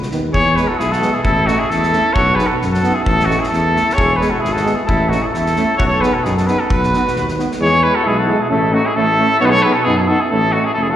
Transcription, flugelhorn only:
0.33 G#4
0.56 G#4
0.69 F#4
0.79 E4
0.91 F#4
1.12 E4
1.22 E4
1.47 D#4
1.58 E4
1.69 E4
2.14 F#4
2.35 G#4
2.47 F#4
2.58 F#4
2.70 F#4
2.94 E4
3.04 E4
3.27 D#4
3.39 E4
3.49 E4
3.95 G#4
4.18 G#4
4.29 F#4
4.39 E4
4.52 F#4
4.75 E4
4.86 E4
5.09 D#4
5.23 E4
5.28 F#4
5.33 E4
5.78 F#4
5.86 A4
5.91 A4
6.01 G#4
6.14 F#4
6.24 D#4
6.38 F#4
6.47 G#4
6.61 F#4
6.71 F#4
7.62 G#4
7.83 G#4
7.95 F#4
8.03 E4
8.17 F#4
8.39 E4
8.49 E4
8.72 D#4
8.85 E4
8.95 E4
9.42 F#4
9.47 G#4
9.53 A4
9.65 G#4
9.77 F#4
9.85 D#4
9.99 F#4
10.03 E4
10.09 F#4
10.19 E4
10.29 E4
10.52 D#4
10.66 E4
10.76 E4
10.83 E4
10.90 F#4

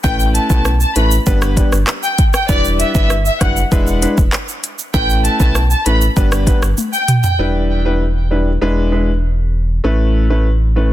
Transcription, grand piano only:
0.04 A3 C#4 E4 B4
0.50 A3 C#4 E4 B4
0.96 A3 C#4 E4 B4
1.26 G3 B3 D4 B4
1.57 G3 B3 D4 B4
2.49 G3 D4 E4 B4
2.95 G3 D4 E4 B4
3.41 G3 D4 E4 B4
3.72 G#3 D4 E4 B4
4.02 G#3 D4 E4 B4
4.94 A3 C#4 E4 B4
5.40 A3 C#4 E4 B4
5.86 A3 C#4 E4 B4
6.16 G3 B3 D4 B4
6.47 G3 B3 D4 B4
7.39 G3 D4 E4 B4
7.85 G3 D4 E4 B4
8.31 G3 D4 E4 B4
8.61 G#3 D4 E4 B4
8.92 G#3 D4 E4 B4
9.84 A3 C#4 E4 B4
10.30 A3 C#4 E4 B4
10.76 A3 C#4 E4 B4

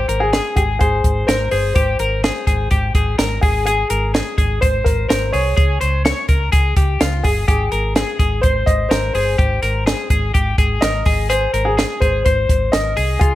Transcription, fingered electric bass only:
0.09 G#1
0.57 G#1
0.81 G#1
1.04 G#1
1.28 G#1
1.52 G1
1.76 G#1
2.00 G#1
2.47 G#1
2.71 G#1
2.95 G#1
3.19 G#1
3.43 G#1
3.90 G#1
4.38 G#1
4.62 G#1
4.86 G#1
5.10 G#1
5.34 C2
5.58 C#2
5.82 C#2
6.29 C#2
6.53 C#2
6.77 C#2
7.01 C#2
7.25 G1
7.49 G#1
7.72 G#1
8.19 G#1
8.44 G#1
8.67 G#1
8.91 G#1
9.15 G1
9.39 G#1
9.63 G#1
10.10 G#1
10.35 G#1
10.58 G#1
10.82 G#1
11.06 G#1
11.54 G#1
12.02 G#1
12.26 G#1
12.49 G#1
12.73 G#1
12.97 C2
13.21 C#2

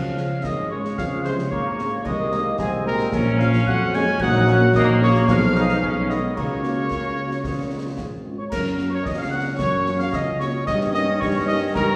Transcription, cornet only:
Already playing: F5
0.44 D#5
0.71 C#5
0.99 F5
1.25 C5
1.51 C#5
2.06 D#5
2.59 G#4
2.87 A#4
3.40 F5
3.68 F#5
3.95 G#5
4.22 F#5
4.76 D#5
5.03 C#5
5.29 F5
6.10 D#5
6.36 C#5
8.40 C#5
8.52 A#4
8.95 C#5
9.08 D#5
9.21 F5
9.34 F#5
9.62 C#5
10.02 F5
10.16 D#5
10.41 C#5
10.67 D#5
10.95 D#5
11.22 C#5
11.48 D#5
11.76 A#4

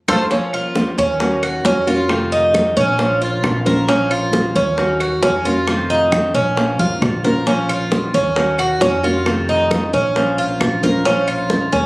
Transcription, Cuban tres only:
0.08 F4 A4 C5
0.31 C#4
0.54 F4
0.98 C#4
1.43 F#4
1.65 C#4
1.87 F4
2.32 D#4
2.77 C#4
3.22 F4
3.66 A#4
3.89 C#4
4.11 F4
4.56 C#4
5.00 F#4
5.23 C#4
5.45 F4
5.90 D#4
6.35 C#4
6.79 F4
7.24 A#4
7.47 C#4
7.69 F4
8.14 C#4
8.59 F#4
8.82 C#4
9.04 F4
9.49 D#4
9.94 C#4
10.38 F4
10.83 A#4
11.05 C#4
11.28 F4
11.72 C#4

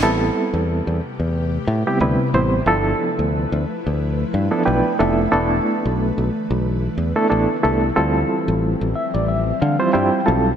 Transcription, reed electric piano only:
0.03 G3 B3 C4 E4 A4
1.87 G3 B3 C4 E4 G4
2.01 G3 B3 C4 E4 B4
2.34 G3 B3 C4 E4 C5
2.67 F3 B3 D4 E4 A4
4.51 F3 B3 D4 E4 A4
4.65 F3 B3 D4 E4 B4 G5
4.99 F3 B3 D4 E4 A4 E5
5.32 A3 B3 D4 E4 A4
7.16 A3 B3 D4 E4 A4
7.30 A3 B3 D4 E4 A4
7.63 A3 B3 D4 E4 A4
7.96 G3 C4 E4 F4 A4
8.96 E5
9.14 D5
9.28 E5
9.62 F5
9.79 G3 C4 E4 F4 C5
9.93 G3 C4 E4 F4 C5 G5
10.26 G3 C4 E4 F4 A4 A5

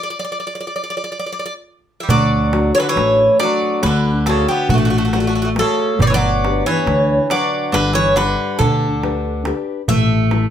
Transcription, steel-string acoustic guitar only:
2.10 D3
2.52 D4 F#4 A4
2.97 A3
3.40 D4 F#4 A4
3.84 D3
4.27 D4 F#4 A4
4.71 A3
5.15 F#4 A4 D5
5.58 A3 F#4 A4
6.01 B3
6.44 D4 G4 B4
6.87 D3
7.31 D4 B4 G5
7.73 G3
8.17 D4 G4 B4
8.60 D3
9.03 D4 G4 B4
9.46 D4 G4 B4
9.89 A3
10.32 E4 A4 E5

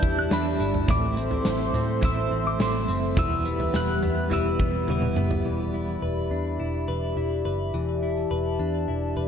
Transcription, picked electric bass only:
0.03 E2
0.31 E2
0.60 G1
0.88 A1
1.46 A1
1.74 A2
2.02 A1
2.31 A1
2.60 A1
2.89 F#1
3.17 E1
3.74 E1
4.02 E2
4.31 E1
4.60 E1
4.88 E1
5.17 F#1
5.45 E1
6.02 E1
6.31 E2
6.59 E1
6.88 E1
7.17 E1
7.45 F#1
7.74 E1
8.31 E1
8.60 E2
8.88 E1
9.17 E1

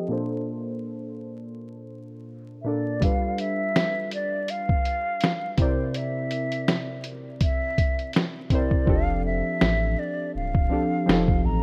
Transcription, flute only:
2.62 E5
2.68 D5
3.04 F5
3.41 E5
4.14 D5
4.50 F5
5.60 C5
5.97 E5
7.43 E5
8.53 D5
8.89 F5
9.26 E5
9.99 D5
10.36 F5
11.45 A#5

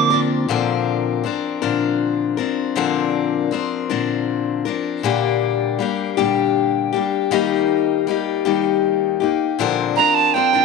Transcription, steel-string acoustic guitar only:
Already playing: F3 C4 D4
0.10 F3 C4 D4 A#4
0.49 A#2 D3 F3 C4 D4 A#4
1.24 F3 C4 D4 A#4
1.62 A#2 D3 F3 C4 D4 A#4
2.37 F3 C4 D4 A#4
2.75 A#2 D3 F3 C4 D4 A#4
3.51 F3 C4 D4 A#4
3.90 A#2 D3 F3 C4 D4 A#4
4.65 F3 C4 D4 A#4
5.03 A#2 D3 G3 A#3 D4 G4
5.79 G3 A#3 D4 G4
6.17 A#2 D3 G3 A#3 D4 G4
6.93 G3 A#3 D4 G4
7.31 D#3 G3 A#3 D#4 G4
8.07 G3 A#3 D#4 G4
8.45 D#3 G3 A#3 D#4 G4
9.20 A#3 D#4 G4
9.59 A#2 D3 F3 C4 D4 A#4
9.96 F3 C4 D4 A#4
10.34 F3 C4 D4 A#4
10.53 F3 C4 D4 A#4

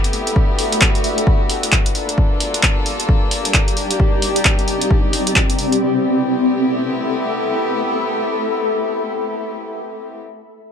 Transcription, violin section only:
Already playing: B3 C4 E4 G4
0.36 D4 F#4
1.95 A#3 F4 A4
3.77 D#4 G4
5.81 B3 C4 E4 G4

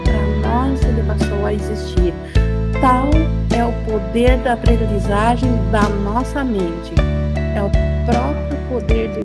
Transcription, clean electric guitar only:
0.08 B4
0.45 A4
1.03 G4
1.23 F#4
2.37 A4
2.75 C5
3.15 D5
3.54 E5
4.68 E5
6.99 D5
7.37 E5
7.75 E5
8.14 D5
8.91 D5

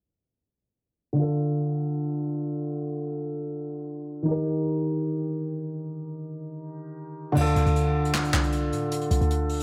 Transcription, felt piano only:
1.13 D3 D4
1.19 F4 A4
4.22 D#3 D#4
4.28 G4 A#4
7.32 D3 D4
7.38 F4 A4

